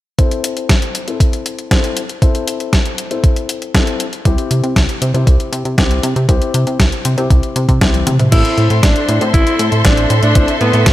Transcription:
0.19 C4 E4 A4 C5, kick, closed hi-hat
0.31 closed hi-hat
0.44 closed hi-hat
0.57 closed hi-hat
0.69 kick, snare, closed hi-hat
0.82 closed hi-hat
0.95 closed hi-hat
1.08 C4 E4 A4 C5, closed hi-hat
1.20 kick, closed hi-hat
1.33 closed hi-hat
1.46 closed hi-hat
1.59 closed hi-hat
1.71 C4 E4 A4 C5, kick, snare, closed hi-hat
1.84 closed hi-hat
1.97 closed hi-hat
2.09 closed hi-hat
2.22 C4 E4 A4 C5, kick, closed hi-hat
2.35 closed hi-hat
2.48 closed hi-hat
2.60 closed hi-hat
2.73 kick, snare, closed hi-hat
2.86 closed hi-hat
2.98 closed hi-hat
3.11 C4 E4 A4 C5, closed hi-hat
3.24 kick, closed hi-hat
3.36 closed hi-hat
3.49 closed hi-hat
3.62 closed hi-hat
3.75 C4 E4 A4 C5, kick, snare, closed hi-hat
3.87 closed hi-hat
4.00 closed hi-hat
4.13 closed hi-hat
4.25 C2 C4 E4 G4 C5, kick, closed hi-hat
4.38 closed hi-hat
4.51 C3, closed hi-hat
4.63 C3, closed hi-hat
4.76 C2, kick, snare, closed hi-hat
4.89 closed hi-hat
5.02 C3, closed hi-hat
5.14 C3 C4 E4 G4 C5, closed hi-hat
5.27 C2, kick, closed hi-hat
5.40 closed hi-hat
5.52 C3, closed hi-hat
5.65 C3, closed hi-hat
5.78 C2 C4 E4 G4 C5, kick, snare, closed hi-hat
5.91 closed hi-hat
6.03 C3, closed hi-hat
6.16 C3, closed hi-hat
6.29 C2 C4 E4 G4 C5, kick, closed hi-hat
6.42 closed hi-hat
6.54 C3, closed hi-hat
6.67 C3, closed hi-hat
6.80 C2, kick, snare, closed hi-hat
6.92 closed hi-hat
7.05 C3, closed hi-hat
7.18 C3 C4 E4 G4 C5, closed hi-hat
7.30 C2, kick, closed hi-hat
7.43 closed hi-hat
7.56 C3, closed hi-hat
7.69 C3, kick, closed hi-hat
7.81 C2 C4 E4 G4 C5, kick, snare, closed hi-hat
7.94 closed hi-hat, high tom
8.07 C3, closed hi-hat, mid tom
8.19 C3, closed hi-hat, mid tom
8.32 A1 C4 E4 A4 C5 E5 C6, kick, closed hi-hat, crash
8.45 closed hi-hat
8.58 A2, closed hi-hat
8.70 A2, closed hi-hat
8.83 A1 D4, kick, snare, closed hi-hat
8.96 closed hi-hat
9.08 A2, closed hi-hat
9.21 A2 C4 E4 A4 C5, closed hi-hat
9.34 A1 E4, kick, closed hi-hat
9.47 closed hi-hat
9.59 A2, closed hi-hat
9.72 A2, closed hi-hat
9.85 A1 C4 D4 E4 A4 C5, kick, snare, closed hi-hat
9.97 closed hi-hat
10.10 A2, closed hi-hat
10.23 A2 D4, closed hi-hat
10.35 A1 C4 E4 A4 C5, kick, closed hi-hat
10.48 closed hi-hat
10.61 A2 B3, closed hi-hat
10.73 A2, closed hi-hat
10.86 A1, kick, snare, closed hi-hat

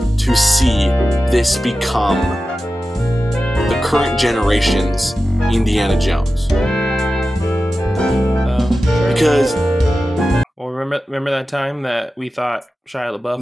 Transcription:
0.01 G#1, open hi-hat
0.26 G#4 C5 F5 A#5
0.38 closed hi-hat
0.61 C4 F4 A#4 D5, kick, ride
0.75 C2
0.98 F3 A#3 D#4 G4
1.11 closed hi-hat
1.35 open hi-hat
1.48 C2 A#3 D#4 G4 C5, open hi-hat
1.75 G3 D4 D#4 A#4
1.85 D#3 A#3 D4 G4, closed hi-hat
2.09 E2 G3 C4 F4 A4 C#5 D#5 A5, open hi-hat
2.22 F2, open hi-hat
2.46 F4 C#5 D#5 F5
2.58 F3 C4 D#4 A4, closed hi-hat
2.82 open hi-hat
2.95 A#1 G#3 C#4 F4 A#4, open hi-hat
3.32 G#3 C#4 F4 C5, closed hi-hat
3.55 F3 A#3 D#4 G#4 C5 C#5 A#5, kick, open hi-hat
3.68 F1 C4 F4 G#4 D#5, open hi-hat
3.93 C#4 G#4 C5 F5, snare
4.05 closed hi-hat
4.29 G#3 C#4 F4 C5, muted upright bass stroke, open hi-hat
4.42 G1 A#3 F4 A4 D5, open hi-hat
4.55 snare
4.66 G3 C4 F4 A4, snare
4.79 closed hi-hat
5.03 F1, open hi-hat
5.16 F#1, open hi-hat
5.39 E4 A#4 D#5 G#5
5.53 closed hi-hat
5.76 C2 F4 A4 E5 G5, open hi-hat
5.89 F1 A#3 E4 A4 D5, open hi-hat
6.26 closed hi-hat
6.49 A3 D4 E4 G4 C5 D5, kick, ride
6.62 C2
6.87 E4 A4 E5 G5
6.99 closed hi-hat
7.22 open hi-hat
7.36 F2, open hi-hat
7.40 G3 C4 E4 A4
7.72 E3, closed hi-hat
7.76 A3 C4 G4
7.85 G2
7.96 E2 C3 E3 G3 A3 C4 E4 F4 A4 A#4 E5 G5, open hi-hat
8.08 C2, open hi-hat
8.34 F4 A4 E5 G5
8.58 snare
8.70 snare
8.83 A#1 D3 F3 A#3 D4 A4 A#4, kick, crash
9.19 A3 C4 C5, closed hi-hat
9.23 D4 F4
9.43 D3 F3 A#3 D4 A4 A#4, muted upright bass stroke, open hi-hat
9.56 F2, open hi-hat
9.80 D3 F3 A#3 D4 A4, kick, crash
10.17 D3 G3 C4 D4 F4 A#4 C5 G#5, open hi-hat
10.30 A#1 F3 G#3 C4 D4 F4 C5, open hi-hat

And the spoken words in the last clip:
to see this become the current generation's Indiana Jones Oh, sure. because well, remember remember that time that we thought Shia LaBeouf?